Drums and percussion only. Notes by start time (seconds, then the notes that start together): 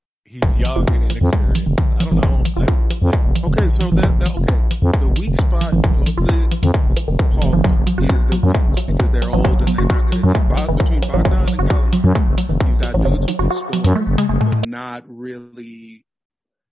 0.42 kick
0.65 open hi-hat
0.88 kick
1.10 open hi-hat
1.33 kick
1.55 open hi-hat
1.78 kick
2.00 open hi-hat
2.23 kick
2.45 open hi-hat
2.68 kick
2.91 open hi-hat
3.13 kick
3.36 open hi-hat
3.58 kick
3.81 open hi-hat
4.03 kick
4.26 open hi-hat
4.48 kick
4.71 open hi-hat
4.94 kick
5.16 open hi-hat
5.39 kick
5.61 open hi-hat
5.84 kick
6.06 open hi-hat
6.29 kick
6.51 open hi-hat
6.63 open hi-hat
6.74 kick
6.97 open hi-hat
7.19 kick
7.42 open hi-hat
7.64 kick
7.87 open hi-hat
8.09 kick
8.32 open hi-hat
8.55 kick
8.77 open hi-hat
9.00 kick
9.22 open hi-hat
9.45 kick
9.67 open hi-hat
9.90 kick
10.12 open hi-hat
10.35 kick
10.57 open hi-hat
10.80 kick
11.03 open hi-hat
11.25 kick
11.48 open hi-hat
11.70 kick
11.93 open hi-hat
12.15 kick
12.38 open hi-hat
12.60 kick
12.83 open hi-hat
13.28 open hi-hat
13.73 open hi-hat
13.84 open hi-hat
14.18 open hi-hat, high tom
14.41 mid tom
14.52 mid tom